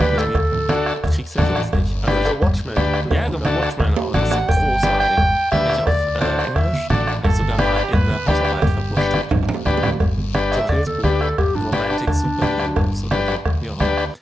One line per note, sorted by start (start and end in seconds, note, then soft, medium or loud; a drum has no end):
0.00 0.28 D2 loud
0.00 0.24 D4 medium
0.00 0.24 G4 medium
0.00 0.19 B4 loud
0.00 0.25 B4 medium
0.00 bombo rim medium
0.00 high conga medium
0.00 low timbale medium
0.00 short guiro medium
0.17 1.21 A4 medium
0.17 bombo rim medium
0.17 short guiro medium
0.35 0.90 D2 medium
0.35 bombo low medium
0.35 bombo rim medium
0.35 cowbell loud
0.35 high conga soft
0.35 long guiro medium
0.52 low conga medium
0.69 0.93 D4 medium
0.69 0.93 F#4 medium
0.69 0.94 A4 medium
0.69 bombo rim medium
0.69 high conga loud
0.69 short guiro medium
0.86 bombo rim medium
0.86 short guiro medium
1.04 1.18 D2 loud
1.04 bombo low medium
1.04 bombo rim medium
1.04 cowbell medium
1.04 high conga soft
1.04 long guiro medium
1.38 1.66 A1 loud
1.38 1.62 D4 medium
1.38 1.62 F#4 medium
1.38 1.63 A4 medium
1.38 bombo low medium
1.38 bombo rim medium
1.38 high conga medium
1.38 low conga medium
1.38 low timbale medium
1.38 short guiro medium
1.55 bombo rim medium
1.55 short guiro medium
1.72 2.28 G1 medium
1.72 bombo low medium
1.72 bombo rim medium
1.72 cowbell medium
1.72 high conga soft
1.72 long guiro medium
2.07 2.31 D4 medium
2.07 2.31 G4 medium
2.07 2.32 B4 loud
2.07 bombo rim medium
2.07 high conga loud
2.07 short guiro medium
2.24 bombo rim medium
2.24 short guiro medium
2.42 2.56 G1 loud
2.42 bombo low medium
2.42 bombo rim medium
2.42 cowbell medium
2.42 high conga soft
2.42 long guiro medium
2.76 3.04 D2 loud
2.76 3.00 D4 medium
2.76 3.01 G4 medium
2.76 3.01 B4 medium
2.76 bombo rim medium
2.76 high conga medium
2.76 low timbale medium
2.76 short guiro medium
2.93 bombo rim medium
2.93 short guiro medium
3.11 3.66 D2 medium
3.11 bombo low medium
3.11 bombo rim medium
3.11 cowbell loud
3.11 high conga soft
3.11 high timbale medium
3.11 long guiro medium
3.28 high conga medium
3.28 high timbale medium
3.45 3.69 D4 medium
3.45 3.70 F#4 medium
3.45 3.70 A4 medium
3.45 bombo rim medium
3.45 high conga loud
3.45 short guiro medium
3.63 bombo rim medium
3.63 short guiro medium
3.79 3.94 D2 medium
3.79 bombo low medium
3.79 bombo rim medium
3.79 cowbell medium
3.79 high conga soft
3.79 long guiro medium
3.96 low timbale loud
4.14 4.42 A1 loud
4.14 4.38 D4 medium
4.14 4.38 F#4 medium
4.14 4.39 A4 medium
4.14 bombo rim medium
4.14 high conga medium
4.14 low conga medium
4.14 short guiro medium
4.31 4.50 F#5 medium
4.31 bombo rim medium
4.31 low timbale medium
4.31 short guiro medium
4.48 5.04 G1 medium
4.48 4.99 G5 loud
4.48 bombo low medium
4.48 bombo rim medium
4.48 cowbell loud
4.48 high conga soft
4.48 long guiro medium
4.66 high conga medium
4.83 5.07 D4 medium
4.83 5.07 G4 medium
4.83 5.08 B4 medium
4.83 bombo rim medium
4.83 high conga medium
4.83 short guiro medium
5.00 5.48 G5 loud
5.00 bombo rim medium
5.00 short guiro medium
5.17 5.32 G1 medium
5.17 bombo low medium
5.17 bombo rim medium
5.17 cowbell medium
5.17 long guiro medium
5.51 5.80 D2 loud
5.51 5.76 D4 medium
5.51 5.76 G4 medium
5.51 5.77 B4 medium
5.51 5.84 E5 loud
5.51 bombo rim medium
5.51 high conga medium
5.51 low timbale medium
5.51 short guiro medium
5.70 bombo rim medium
5.70 short guiro medium
5.86 6.42 D2 medium
5.86 6.18 D5 loud
5.86 bombo low medium
5.86 bombo rim medium
5.86 cowbell loud
5.86 high conga soft
5.86 long guiro medium
6.20 6.45 D4 medium
6.20 6.45 F#4 medium
6.20 6.45 A4 medium
6.20 6.57 C5 medium
6.20 bombo rim medium
6.20 high conga medium
6.20 short guiro medium
6.39 bombo rim medium
6.39 short guiro medium
6.55 6.70 D2 medium
6.55 6.89 E5 medium
6.55 bombo low medium
6.55 bombo rim medium
6.55 cowbell medium
6.55 high conga soft
6.55 long guiro medium
6.73 high conga medium
6.90 7.18 A1 loud
6.90 7.14 D4 medium
6.90 7.14 F#4 medium
6.90 7.15 A4 medium
6.90 7.14 D5 medium
6.90 bombo rim medium
6.90 high conga medium
6.90 low conga medium
6.90 short guiro medium
7.07 bombo rim medium
7.07 short guiro medium
7.24 7.80 G1 loud
7.24 7.60 A4 medium
7.24 bombo low medium
7.24 bombo rim medium
7.24 cowbell loud
7.24 high conga soft
7.24 long guiro medium
7.42 high conga medium
7.58 7.83 D4 medium
7.58 7.95 G4 loud
7.58 7.83 G4 medium
7.58 7.83 B4 loud
7.58 bombo rim medium
7.58 high conga loud
7.58 short guiro medium
7.76 bombo rim medium
7.76 short guiro medium
7.93 8.07 G1 loud
7.93 8.29 B4 loud
7.93 bombo low medium
7.93 bombo rim medium
7.93 cowbell medium
7.93 high conga soft
7.93 long guiro medium
8.10 high conga medium
8.27 8.55 D2 loud
8.27 8.52 D4 medium
8.27 8.97 G4 medium
8.27 8.52 G4 medium
8.27 8.53 B4 medium
8.27 bombo rim medium
8.27 high conga medium
8.27 short guiro medium
8.45 bombo rim medium
8.45 short guiro medium
8.62 9.18 G1 medium
8.62 bombo low medium
8.62 bombo rim medium
8.62 cowbell loud
8.62 high conga loud
8.62 long guiro medium
8.97 9.21 D4 medium
8.97 9.21 G4 medium
8.97 9.21 B4 loud
8.97 bombo rim medium
8.97 high conga medium
8.97 short guiro medium
9.14 bombo rim medium
9.14 high conga medium
9.14 short guiro medium
9.31 9.45 G1 loud
9.31 bombo low medium
9.31 bombo rim medium
9.31 cowbell medium
9.31 low conga loud
9.31 high timbale loud
9.31 long guiro medium
9.43 high timbale loud
9.49 low conga loud
9.54 low timbale medium
9.65 9.93 D2 loud
9.65 9.90 D4 medium
9.65 9.90 G4 medium
9.65 9.90 B4 medium
9.65 bombo rim medium
9.65 low conga medium
9.65 short guiro medium
9.77 low timbale medium
9.83 bombo rim medium
9.83 low conga loud
9.83 short guiro medium
9.89 low timbale medium
10.00 10.56 G1 medium
10.00 bombo low medium
10.00 bombo rim medium
10.00 cowbell medium
10.00 high conga soft
10.00 long guiro medium
10.18 high conga medium
10.34 10.59 D4 medium
10.34 10.59 G4 medium
10.34 10.59 B4 medium
10.34 bombo rim medium
10.34 high conga medium
10.34 short guiro medium
10.52 10.71 E5 loud
10.52 bombo rim medium
10.52 short guiro medium
10.69 10.97 D2 medium
10.69 10.86 D5 medium
10.69 bombo low medium
10.69 bombo rim medium
10.69 cowbell medium
10.69 high conga soft
10.69 long guiro medium
10.86 11.03 A4 medium
10.86 high conga medium
11.04 11.31 D2 medium
11.04 11.28 D4 medium
11.04 11.23 G4 medium
11.04 11.28 G4 medium
11.04 11.28 B4 medium
11.04 bombo rim medium
11.04 high conga medium
11.04 low timbale medium
11.04 short guiro medium
11.21 11.38 A4 medium
11.21 bombo rim medium
11.21 short guiro medium
11.38 11.94 G1 medium
11.38 11.57 G4 medium
11.38 bombo low medium
11.38 bombo rim medium
11.38 cowbell loud
11.38 high conga soft
11.38 long guiro medium
11.55 11.73 D4 medium
11.55 low conga medium
11.72 11.97 D4 medium
11.72 11.97 G4 medium
11.72 11.98 B4 medium
11.72 bombo rim medium
11.72 high conga medium
11.72 short guiro medium
11.90 12.06 D4 medium
11.90 bombo rim medium
11.90 short guiro medium
12.07 12.35 D2 medium
12.07 13.08 D4 medium
12.07 bombo low medium
12.07 bombo rim medium
12.07 cowbell medium
12.07 high conga soft
12.07 long guiro medium
12.25 high conga medium
12.41 12.70 D2 medium
12.41 12.66 D4 medium
12.41 12.66 G4 medium
12.41 12.66 B4 medium
12.41 bombo rim medium
12.41 high conga medium
12.41 low conga medium
12.41 low timbale medium
12.41 short guiro medium
12.59 bombo rim medium
12.59 short guiro medium
12.76 13.32 G1 medium
12.76 bombo low medium
12.76 bombo rim medium
12.76 cowbell loud
12.76 high conga soft
12.76 long guiro medium
13.11 13.35 D4 medium
13.11 13.35 G4 medium
13.11 13.36 B4 medium
13.11 bombo rim medium
13.11 high conga medium
13.11 short guiro medium
13.28 bombo rim medium
13.28 short guiro medium
13.45 13.73 D2 medium
13.45 bombo low medium
13.45 bombo rim medium
13.45 cowbell medium
13.45 high conga soft
13.45 long guiro medium
13.80 14.08 D2 medium
13.80 14.05 D4 medium
13.80 14.05 G4 medium
13.80 14.05 B4 loud
13.80 bombo rim medium
13.80 high conga medium
13.80 short guiro medium
13.97 bombo rim medium
13.97 short guiro medium